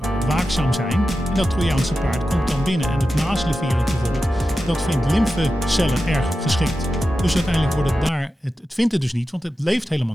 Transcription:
Already playing: ambient pad F3 A#3 A4, tine electric piano A#3 F4 G4 A4 D5
0.03 detuned saw bass G1, tine electric piano A#3 F4 G4 A4 D5, closed hi-hat, shaker
0.22 closed hi-hat
0.31 snare, shaker
0.39 snare, closed hi-hat, shaker
0.56 tine electric piano A#3 F4 G4 A4 D5, closed hi-hat
0.66 detuned saw bass G2
0.74 closed hi-hat, shaker
0.90 tine electric piano A#3 F4 G4 A4 D5, kick, closed hi-hat, shaker
1.09 detuned saw bass F1, snare, closed hi-hat, shaker
1.26 closed hi-hat
1.36 snare
1.43 detuned saw bass F#1, tine electric piano A3 E4 F#4 G#4 C#5, kick, closed hi-hat, shaker
1.61 kick, closed hi-hat
1.70 snare, shaker
1.79 snare, closed hi-hat, shaker
1.96 tine electric piano A3 E4 F#4 G#4 C#5, closed hi-hat
2.05 detuned saw bass F#2
2.13 detuned saw bass F#1, closed hi-hat, shaker
2.30 tine electric piano A3 E4 F#4 G#4 C#5, kick, closed hi-hat, shaker
2.48 snare, closed hi-hat, shaker
2.66 ambient pad C#3 G#4 C5, closed hi-hat
2.82 detuned saw bass A#1, tine electric piano A#3 C#4 F4 G#4 C5, closed hi-hat, shaker
3.01 kick, closed hi-hat
3.10 snare, shaker
3.18 snare, closed hi-hat, shaker
3.35 tine electric piano A#3 C#4 F4 G#4 C5, closed hi-hat
3.45 detuned saw bass F1
3.53 closed hi-hat, shaker
3.69 tine electric piano A#3 C#4 F4 G#4 C5, kick, closed hi-hat, shaker
3.80 shaker
3.88 detuned saw bass C#2, snare, closed hi-hat, shaker
4.05 detuned saw bass F1, closed hi-hat
4.14 snare
4.22 detuned saw bass G1, ambient pad F3 A#3 A4, tine electric piano A#3 F4 G4 A4 D5, kick, closed hi-hat, shaker
4.40 kick, closed hi-hat
4.49 snare, shaker
4.58 snare, closed hi-hat, shaker
4.75 tine electric piano A#3 F4 G4 A4 D5, closed hi-hat
4.84 detuned saw bass G2
4.92 detuned saw bass G1, closed hi-hat, shaker
5.09 tine electric piano A#3 F4 G4 A4 D5, kick, closed hi-hat, shaker
5.27 snare, closed hi-hat, shaker
5.45 closed hi-hat
5.61 detuned saw bass G1, tine electric piano A#3 F4 G4 A4 D5, closed hi-hat, shaker
5.80 closed hi-hat
5.89 snare, shaker
5.97 snare, closed hi-hat, shaker
6.14 tine electric piano A#3 F4 G4 A4 D5, closed hi-hat
6.24 detuned saw bass G2
6.32 closed hi-hat, shaker
6.48 tine electric piano A#3 F4 G4 A4 D5, kick, closed hi-hat, shaker
6.67 detuned saw bass F1, snare, closed hi-hat, shaker
6.84 closed hi-hat
6.94 snare
7.01 detuned saw bass F#1, tine electric piano A3 E4 F#4 G#4 C#5, kick, closed hi-hat, shaker
7.19 kick, closed hi-hat
7.29 snare, shaker
7.37 snare, closed hi-hat, shaker
7.53 tine electric piano A3 E4 F#4 G#4 C#5, closed hi-hat
7.63 detuned saw bass F#2
7.72 detuned saw bass F#1, closed hi-hat, shaker
7.89 tine electric piano A3 E4 F#4 G#4 C#5, kick, closed hi-hat, shaker

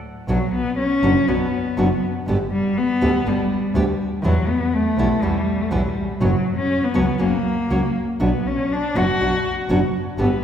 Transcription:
0.28 double bass B1, nylon-string guitar B2 F#3 B3 D4 F#4, cello F#3
0.54 cello B3
0.78 cello C#4
1.03 double bass F#1, nylon-string guitar B2 F#3 B3 D4 F#4
1.27 double bass B1, nylon-string guitar B2 F#3 B3 D4 F#4, cello B3
1.77 double bass F#1, nylon-string guitar B2 F#3 B3 D4 F#4
2.27 double bass G1, nylon-string guitar B2 D3 G3 B3 G4
2.52 cello G3
2.78 cello B3
3.01 double bass D2, nylon-string guitar B2 D3 G3 B3 G4
3.25 double bass G1, nylon-string guitar B2 D3 G3 B3 G4, cello G3
3.74 double bass D2, nylon-string guitar B2 D3 G3 B3 G4
4.23 double bass E2, nylon-string guitar B2 E3 G3 B3 E4, cello F#3
4.48 cello B3
4.74 cello A3
4.97 double bass B1, nylon-string guitar B2 E3 G3 B3 E4
5.21 double bass E2, nylon-string guitar B2 E3 G3 B3 E4, cello G3
5.61 cello A3
5.69 double bass B1, nylon-string guitar B2 E3 G3 B3 E4, cello G3
5.79 cello F#3
5.89 cello G3
6.21 double bass F#1, nylon-string guitar B2 F#3 B3 C#4 F#4, cello F#3
6.56 cello C#4
6.84 cello B3
6.94 double bass C#2, nylon-string guitar B2 F#3 B3 C#4 F#4
7.18 double bass F#1, nylon-string guitar C#3 F#3 A#3 C#4 F#4, cello A#3
7.70 double bass C#2, nylon-string guitar C#3 F#3 A#3 C#4 F#4
8.20 double bass B1, nylon-string guitar B2 F#3 B3 D4 F#4, cello B3
8.47 cello C#4
8.73 cello D4
8.95 double bass F#1, nylon-string guitar B2 F#3 B3 D4 F#4, cello F#4
9.20 double bass B1, nylon-string guitar B2 F#3 B3 D4 F#4
9.69 double bass F#1, nylon-string guitar B2 F#3 B3 D4 F#4
10.18 double bass G1, nylon-string guitar B2 D3 G3 B3 G4, cello B3

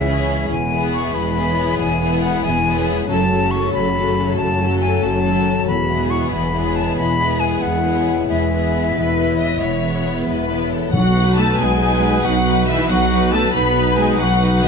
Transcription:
Already playing: double bass section C#2, cello section C#3, harp C#3 G#3 C#4 E4, trombone section E3 G#3, french horn section C#4 E4, flute E5
0.06 viola section C#4, violin section E4 G#4
0.28 harp C#4
0.48 double bass section E1, cello section E2, harp E2, trombone section E3 G#3, french horn section B3 E4, flute G#5
0.70 harp B2, viola section B3, violin section E4 G#4
0.92 harp E4, flute C#6
1.14 double bass section E1, cello section E2, harp B2, flute B5
1.35 harp C#3, viola section B3, violin section E4 G#4
1.58 harp B2
1.78 double bass section E1, cello section E2, harp E2, flute G#5
2.00 harp G#3, viola section B3, violin section E4 G#4
2.22 harp E4, flute F#5
2.43 double bass section E1, cello section E2, harp B2, flute G#5
2.65 harp C#3, viola section B3, violin section E4 G#4
2.87 harp B2
3.07 double bass section F#1, cello section F#2, harp F#2, trombone section C#3 A3, viola section F#3, french horn section C#4 F#4, violin section C#4 A4, flute A5
3.29 harp C#3, viola section F#3, violin section C#4 A4
3.51 harp C#4, flute C#6
3.73 double bass section F#1, cello section F#2, harp C#3, flute B5
3.94 harp D#3, viola section F#3, violin section C#4 A4
4.17 harp C#3
4.37 double bass section F#1, cello section F#2, harp F#2, flute A5
4.58 viola section F#3, harp F#3, violin section C#4 A4
4.80 harp C#4, flute G#5
5.02 double bass section F#1, cello section F#2, harp C#3, flute A5
5.24 harp D#3, viola section F#3, violin section C#4 A4
5.46 harp C#3
5.66 double bass section E1, cello section E2, harp E2, trombone section E3 G#3, french horn section B3, flute B5
5.88 harp B2, viola section B3, violin section E4 G#4
6.10 harp E4, flute C#6
6.32 double bass section E1, cello section E2, harp B2, french horn section E4, flute B5
6.53 harp C#3, viola section B3, violin section E4 G#4
6.75 harp B2, flute A5
6.96 double bass section E1, cello section E2, harp E2, flute B5
7.18 viola section B3, harp B3, violin section E4 G#4
7.40 harp E4, flute G#5
7.62 double bass section E1, cello section E2, harp B2, flute F#5
7.84 harp C#3, viola section B3, violin section E4 G#4
8.06 harp B2
8.28 double bass section E1, cello section E2, harp E2, viola section B3, violin section E4 G#4, flute E5
8.50 harp B2, viola section B3, violin section E4 G#4
8.73 harp E4
8.95 double bass section E1, cello section E2, harp B2, violin section B4
9.17 harp C#3, viola section B3, violin section E4
9.40 harp B2, violin section D#5
9.61 double bass section E1, harp E2, cello section E2, violin section C#5
9.83 viola section B3, harp B3, violin section E4
10.27 double bass section E1, cello section E2, harp B2, violin section B4
10.49 harp C#3, viola section B3, violin section E4
10.72 harp B2, violin section A4
10.92 tuba B1, double bass section B1, trombone section B2 B3, timpani B2, harp B2, cello section F#3, french horn section D#4 F#4, trumpet section F#4, flute F#5, violin section F#5
11.05 harp F#3
11.15 harp B3, viola section D#4 B4
11.26 harp D#4
11.36 cello section A3, harp F#4, trumpet section A4, violin section A5, flute A5
11.49 harp B4
11.58 tuba B1, double bass section B1, cello section G#3, trumpet section G#4, harp D#5, violin section G#5, flute G#5
11.70 harp F#5
11.80 viola section D#4 B4, harp D#5
12.02 harp D#5
12.23 tuba B1, double bass section B1, trombone section B2 B3, cello section F#3, french horn section D#4 F#4, trumpet section F#4, harp D#5, violin section F#5, flute F#5
12.35 harp F#5
12.46 viola section D#4 B4, harp D#5
12.57 harp B4
12.67 cello section E3, trumpet section E4, harp F#4, violin section E5, flute E5
12.79 harp D#4
12.87 tuba B1, double bass section B1, trombone section B2 B3, cello section F#3, french horn section D#4 F#4, trumpet section F#4, violin section F#5, flute F#5
13.00 harp F#3
13.11 harp B3, viola section D#4 B4
13.22 harp F#3
13.32 cello section A3, harp B3, trumpet section A4, violin section A5, flute A5
13.44 harp F#3
13.52 tuba B1, double bass section B1, trombone section B2 B3, harp B2, cello section B3, french horn section D#4 F#4, trumpet section B4, violin section B5, flute B5
13.64 harp B3
13.74 harp F#3, viola section D#4 B4
13.87 harp D#4
13.97 cello section G#3, trumpet section G#4, violin section G#5, flute G#5
14.09 harp B4
14.17 tuba B1, double bass section B1, trombone section B2 B3, cello section F#3, french horn section D#4 F#4, trumpet section F#4, harp D#5, violin section F#5, flute F#5
14.29 harp F#5
14.41 viola section D#4 B4, harp D#5
14.52 harp F#5
14.62 cello section D#3, trumpet section D#4, harp D#5, violin section D#5, flute D#5

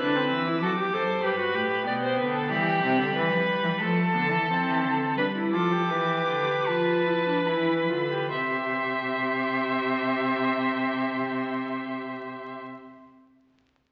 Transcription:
0.00 cello D3, viola D4, violin B4 F#6
0.15 viola C4
0.31 cello E3, violin E6
0.47 viola E4
0.61 cello F#3, viola F#4, violin A4 D6
0.78 viola G4
0.92 cello F#2, viola A4, violin C5
1.23 cello G2, viola G4, violin B4 B5
1.39 viola F#4
1.55 cello A2, viola G4
1.86 cello B2, viola B3, violin D5 G5
2.03 violin C5
2.18 cello D3, violin B4
2.34 violin A4
2.50 cello E3, viola G3, violin G4 B5
2.82 cello C3
2.98 cello D3
3.14 cello E3, violin B4
3.30 cello F3
3.63 cello E3
3.80 cello F3, viola A3, violin A4 A5
4.14 cello D3, viola B3
4.31 cello E3
4.48 cello F3, viola C4
4.65 cello E3
4.82 cello D3
5.17 cello G3, viola D4, violin B4 B5
5.36 viola E4
5.53 cello F3, viola F4, violin A4 D6
5.72 viola G4
5.90 cello E3, violin B4
6.28 cello D3
6.66 cello F3, viola F4, violin A5
7.06 viola E4
7.26 viola D4
7.47 cello E3, viola E4, violin B5
7.89 cello D3, viola F4
8.11 viola G4
8.31 cello C3, viola G4, violin E5 C6

